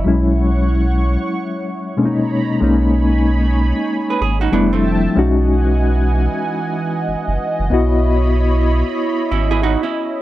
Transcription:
X:1
M:4/4
L:1/16
Q:"Swing 16ths" 1/4=94
K:B
V:1 name="Analog synth pad"
[Ecfc']12 [Dcab]4 | [Dcgb]12 [=F,e=g=a]4 | [E,dfg]16 | [Ecb]16 |]
V:2 name="Hollow-body jazz guitar"
z16 | z8 z [GB] G [DF] [B,=D] [=A,=C]3 | z16 | z8 z2 [CE] [EG] [DF] [CE]3 |]
V:3 name="Reed electric piano"
[F,G,CE]12 [B,,G,A,C=D^D]4 | [G,A,CD]12 [=G,=A,=DE]4 | [G,CDF]16 | [B,EFd]16 |]
V:4 name="Sub bass" clef=bass
B,,,6- B,,, z8 z | B,,,6- B,,, z3 G,,,2 =F,,,4 | B,,,6- B,,, z4 z F,,, F,,, z F,,, | B,,,6- B,,, z3 G,,,3 z3 |]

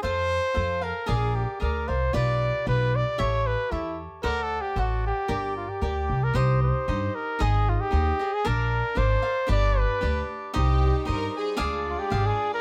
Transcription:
X:1
M:2/4
L:1/16
Q:1/4=114
K:Gm
V:1 name="Cavaquinho"
[FAcf]4 [FAcf]2 [Acf]2 | [_ABdf]4 [ABdf]2 [Bdf]2 | [FG=Bd]4 [FGBd]4 | [GA^c=e]4 [GAce]4 |
[Acd^f]4 [Acdf]4 | [GBdg]4 [GBdg]4 | [K:Cm] [EGce]4 [EGce]4 | [EAce]4 [EAce]2 [Ace]2 |
[DBdf]4 [DBdf]2 [Bdf]2 | [DG=Bd]4 [DGBd]4 | [EGce]4 [EGce]4 | [DAdf]4 [DAdf]4 |]
V:2 name="Trumpet"
c6 B2 | _A2 G2 B2 c2 | d4 =B2 d2 | ^c2 =B2 =E2 z2 |
(3B2 A2 G2 ^F2 G2- | G2 F G4 B | [K:Cm] c2 c4 B2 | A2 F G4 A |
B4 c4 | d2 =B4 z2 | z8 | z2 F G2 A2 B |]
V:3 name="Violin section"
z8 | z8 | z8 | z8 |
z8 | z8 | [K:Cm] z8 | z8 |
z8 | z8 | G4 B2 A2- | A z6 z |]
V:4 name="Violin section"
z8 | z8 | z8 | z8 |
z8 | z8 | [K:Cm] z8 | z8 |
z8 | z8 | [G,Ec]8 | [A,Fd]8 |]
V:5 name="Upright bass" clef=bass
F,,4 F,,4 | B,,,4 D,,2 C,,2 | =B,,,4 B,,,4 | A,,,4 =E,,4 |
D,,4 A,,,4 | G,,,4 D,,2 C,,2 | [K:Cm] C,,4 G,,2 z2 | A,,,4 E,,2 z2 |
B,,,4 A,,,2 z2 | G,,,4 D,,2 z2 | C,,4 G,,2 z2 | D,,4 A,,,2 z2 |]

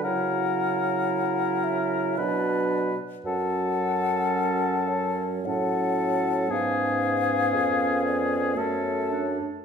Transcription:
X:1
M:3/4
L:1/16
Q:1/4=56
K:F#phr
V:1 name="Flute"
f6 e2 d3 z | f6 c2 f4 | ^e6 d2 c3 z |]
V:2 name="Oboe"
^A8 B3 z | A8 A4 | ^G8 A3 z |]
V:3 name="Clarinet"
E8 D3 z | C8 C4 | C8 C2 D2 |]
V:4 name="French horn" clef=bass
F,8 F,3 z | F,8 F,4 | B,8 A,3 z |]
V:5 name="Bassoon" clef=bass
C,8 B,,3 z | F,,8 A,,4 | ^G,,4 ^E,,4 F,,3 z |]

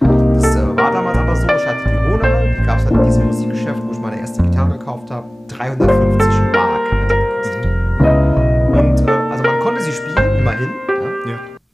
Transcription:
X:1
M:4/4
L:1/16
Q:"Swing 16ths" 1/4=83
K:Cdor
V:1 name="Felt piano"
z2 A2 B4 d4 c3 z | z16 | z2 A2 B3 B6- B z2 | z2 A2 B4 c4 G3 z |]
V:2 name="Upright piano"
[C,B,EG]16 | [B,,A,Dc]16 | [G,B,FGc]12 [_D,_C_Fe]4 | [C,B,Ed]16 |]
V:3 name="Fingered electric bass" clef=bass
C,,4 z2 B,,,2 z2 A,,,2 B,,,2 A,,,2 | B,,,2 z6 F,,2 z6 | G,,,4 z2 G,,,2 z2 F,,,2 _D,,2 _C,,2 | C,,2 z6 G,,,2 z6 |]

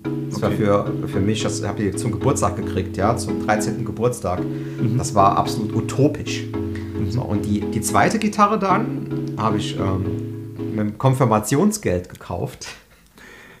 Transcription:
X:1
M:4/4
L:1/16
Q:1/4=111
K:C#m
V:1 name="Marimba"
[C,B,DEG]3 [C,B,DEG]3 [C,B,DEG]2 [A,,B,CEG]2 [A,,B,CEG] z3 [A,,B,CEG] z | [F,,A,CEG]3 [F,,A,CEG]3 [F,,A,CEG]2 [G,B,EG]2 [G,B,EG] z4 z | [C,B,DEG]3 [C,B,DEG]3 [C,B,DEG]2 [A,,B,CEG]2 [A,,B,CEG] z3 [A,,B,CEG] z | [F,,A,CEG]3 [F,,A,CEG]3 [F,,A,CEG]2 [G,B,EG]2 [G,B,EG] z4 z |
[C,B,DEG]3 [C,B,DEG]3 [C,B,DEG]2 [A,,B,CEG]2 [A,,B,CEG] z3 [A,,B,CEG] z |]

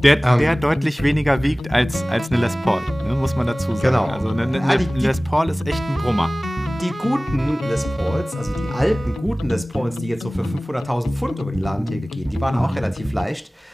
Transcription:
X:1
M:4/4
L:1/16
Q:"Swing 16ths" 1/4=127
K:C#dor
V:1 name="Tenor saxophone"
z16 | C2 E E3 F2 C8- | C12 z4 | E2 G4 F2 E2 G2 F2 E2 |
C3 C3 B,8 z2 | z16 | z16 |]
V:2 name="Clean electric guitar" clef=bass
C,2 C,2 D,2 C,2 E, C,2 C,2 D,2 E, | E,2 D,2 E,2 F,2 E, E,2 C,2 C,2 E, | C,2 C,2 D,2 C,2 E, C,2 C,2 D,2 E, | E,2 D,2 E,2 F,2 E, E,2 C,2 C,2 z |
C,2 C,2 D,2 C,2 E, C,2 C,2 D,2 E, | E,2 D,2 E,2 F,2 E, E,2 C,2 C,2 E, | C,2 C,2 D,2 C,2 E, C,2 C,2 D,2 E, |]
V:3 name="Fingered electric bass" clef=bass
C,,2 z C,,3 C, z G,,,3 B,,,2 z C,,2 | F,,2 z F,,3 F, z C,,3 E,,2 z F,,2 | F,,2 z F,,3 F, z C,,3 E,,2 z F,,2 | C,, z E,,4- E,, C,,2 z4 G,,,2 z |
z C,, C,, E,,2 z2 G,,, B,,, z C,,2 C,, z G,,,2 | F,, z A,,4- A,, F,,2 z4 C,,2 z | z F,, F,, A,,2 z2 C,, E,, z F,,2 F,, z C,,2 |]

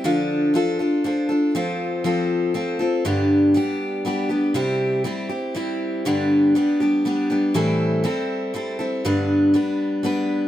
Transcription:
X:1
M:3/4
L:1/8
Q:1/4=120
K:Gmix
V:1 name="Steel-string acoustic guitar"
[D,F,DFA]2 [F,DFA] [DFA] [F,DFA] [DFA] | [F,CFA]2 [F,CFA]2 [F,CFA] [CFA] | [G,,D,G,B,DG]2 [G,B,DG]2 [G,B,DG] [G,B,DG] | [C,G,CEG]2 [G,CEG] [CEG] [G,CEG]2 |
[G,,D,G,B,DG]2 [G,B,DG] [G,B,DG] [G,B,DG] [G,B,DG] | [A,,E,G,CEA]2 [G,CEA]2 [G,CEA] [G,CEA] | [G,,D,G,B,DB]2 [G,B,DB]2 [G,B,DB]2 |]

